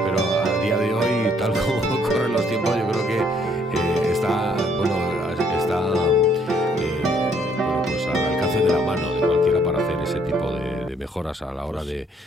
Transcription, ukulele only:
0.00 0.17 D4 medium
0.00 0.17 G4 medium
0.00 0.17 A#4 medium
0.00 0.15 D5 medium
0.16 0.43 D4 medium
0.16 0.44 G4 medium
0.16 0.44 D5 medium
0.43 0.71 D4 loud
0.43 0.72 G4 medium
0.43 0.71 A#4 medium
0.43 0.70 D5 medium
0.71 0.98 D4 soft
0.71 0.98 G4 medium
0.71 0.98 D5 medium
0.98 1.26 D4 medium
0.98 1.26 G4 medium
0.98 1.26 A#4 medium
0.98 1.24 D5 loud
1.25 1.52 D4 soft
1.25 1.54 G4 medium
1.25 1.53 D5 medium
1.52 2.07 D4 medium
1.52 2.09 G4 medium
1.52 2.06 A#4 medium
1.52 2.09 D5 medium
2.08 2.36 D4 medium
2.08 2.35 G4 medium
2.08 2.35 A#4 medium
2.08 2.33 D5 medium
2.34 2.63 D4 soft
2.34 2.63 G4 soft
2.34 2.62 D5 medium
2.62 2.91 F4 medium
2.62 2.90 G4 loud
2.62 2.88 A4 medium
2.62 2.89 C5 medium
2.90 3.17 F4 soft
2.90 3.18 G4 soft
2.90 3.17 A4 medium
3.17 3.46 F4 medium
3.17 3.45 G4 medium
3.17 3.43 A4 loud
3.17 3.44 C5 medium
3.44 3.72 F4 soft
3.44 3.73 G4 medium
3.44 3.71 A4 medium
3.72 4.27 F4 medium
3.72 4.28 G4 medium
3.72 4.28 A4 medium
3.72 4.27 C5 medium
4.27 4.55 F4 medium
4.27 4.55 G4 medium
4.27 4.54 A4 medium
4.27 4.55 C5 medium
4.55 4.82 F4 soft
4.55 4.83 G4 medium
4.55 4.82 A4 medium
4.82 5.11 F4 medium
4.82 5.11 G4 medium
4.82 5.09 A4 medium
4.82 5.10 C5 medium
5.10 5.37 F4 soft
5.10 5.38 G4 medium
5.10 5.37 A4 medium
5.37 5.65 F4 medium
5.37 5.65 G4 medium
5.37 5.63 A4 medium
5.37 5.65 C5 medium
5.65 5.92 F4 soft
5.65 5.93 G4 medium
5.65 5.92 A4 medium
5.92 6.47 F4 medium
5.92 6.48 G4 medium
5.92 6.48 A4 medium
5.92 6.47 C5 medium
6.47 6.75 F4 medium
6.47 6.75 G4 medium
6.47 6.73 A4 medium
6.47 6.75 C5 medium
6.74 7.03 F4 soft
6.74 7.03 G4 medium
6.74 7.02 A4 medium
7.02 7.30 C4 medium
7.02 7.29 G4 medium
7.02 7.30 C5 medium
7.02 7.28 D#5 medium
7.29 7.57 C4 soft
7.29 7.57 D#5 medium
7.57 7.85 C4 medium
7.57 7.84 G4 medium
7.57 7.85 C5 medium
7.57 7.83 D#5 medium
7.84 8.12 C4 medium
7.84 8.12 D#5 medium
8.12 8.67 C4 medium
8.12 8.67 G4 medium
8.12 8.66 C5 medium
8.12 8.68 D#5 medium
8.66 8.95 C4 medium
8.66 8.94 G4 medium
8.66 8.94 C5 medium
8.66 8.93 D#5 loud
8.94 9.22 C4 soft
8.94 9.22 D#5 medium
9.22 9.50 F4 medium
9.22 9.47 A4 medium
9.22 9.49 C5 medium
9.22 9.48 D5 medium
9.49 9.76 F4 soft
9.49 9.76 A4 medium
9.49 9.77 C5 soft
9.77 10.05 F4 medium
9.77 10.03 A4 loud
9.77 10.05 C5 loud
9.77 10.04 D5 medium
10.04 10.32 F4 medium
10.04 10.32 A4 medium
10.04 10.33 C5 medium
10.32 10.88 F4 medium
10.32 10.88 A4 medium
10.32 10.88 C5 medium
10.32 10.86 D5 medium

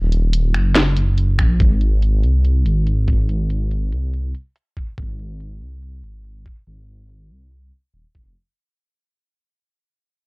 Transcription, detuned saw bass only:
0.00 0.56 D#1 loud
0.54 0.95 F#1 medium
0.96 1.40 F#1 medium
1.39 1.59 A#1 medium
1.60 2.25 G#1 loud
2.23 2.64 C2 medium
2.65 3.28 G#1 loud
3.29 3.94 G#1 medium
3.92 4.33 C2 medium
4.98 5.63 G#1 medium
5.61 6.02 C2 medium
6.03 6.45 G#1 medium
6.67 7.32 G#1 medium
7.30 7.71 C2 medium
7.94 8.05 D#1 medium
8.15 8.35 F1 medium

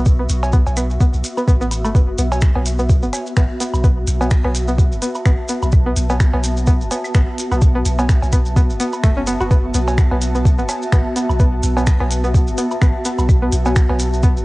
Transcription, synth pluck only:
0.19 0.22 B3 medium
0.53 0.56 B3 medium
0.77 0.85 B3 medium
1.00 1.04 B3 medium
1.37 1.41 B3 medium
1.48 1.51 B3 medium
1.61 1.65 B3 loud
1.85 1.89 A3 medium
1.95 1.98 B3 medium
2.19 2.22 B3 medium
2.56 2.62 B3 medium
2.79 2.82 B3 medium
3.03 3.05 B3 medium
3.37 3.45 B3 medium
3.60 3.63 B3 medium
3.84 3.87 B3 medium
4.21 4.27 B3 medium
4.44 4.47 B3 medium
4.68 4.71 B3 medium
5.02 5.10 B3 medium
5.26 5.29 B3 medium
5.49 5.52 B3 medium
5.86 5.92 B3 medium
6.10 6.12 B3 medium
6.33 6.36 B3 medium
6.67 6.75 B3 medium
6.91 6.94 B3 medium
7.15 7.18 B3 medium
7.52 7.58 B3 medium
7.75 7.78 B3 medium
7.99 8.01 B3 medium
8.33 8.41 B3 medium
8.56 8.60 B3 medium
8.80 8.85 B3 loud
9.04 9.11 A3 medium
9.17 9.21 C#4 medium
9.27 9.32 B3 loud
9.41 9.43 F#4 medium
9.51 9.54 B3 medium
9.74 9.80 B3 medium
10.11 10.18 B3 medium
10.35 10.37 B3 medium
10.59 10.63 B3 medium
10.93 11.00 B3 medium
11.16 11.19 B3 medium
11.40 11.45 B3 medium
11.77 11.83 B3 medium
12.00 12.03 B3 medium
12.24 12.28 B3 medium
12.58 12.66 B3 medium
12.82 12.85 B3 medium
13.05 13.10 B3 medium
13.42 13.48 B3 medium
13.66 13.68 B3 medium
13.89 13.93 B3 medium
14.23 14.31 B3 medium

